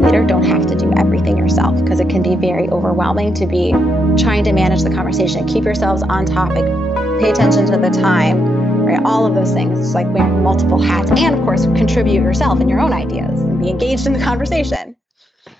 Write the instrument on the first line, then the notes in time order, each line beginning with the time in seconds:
synth keys
Already playing: C#4
0.02 E2 F#3 G#3 B3 D#4
3.72 C#2 E3 G#3 B3 D#4
6.50 C#5
6.96 B4
7.23 G#4
7.41 B2 F#3 A3 C#4 D#4
10.18 E2 F#3 G#3 B3 D4
11.10 C2 E3 A3 B3 C4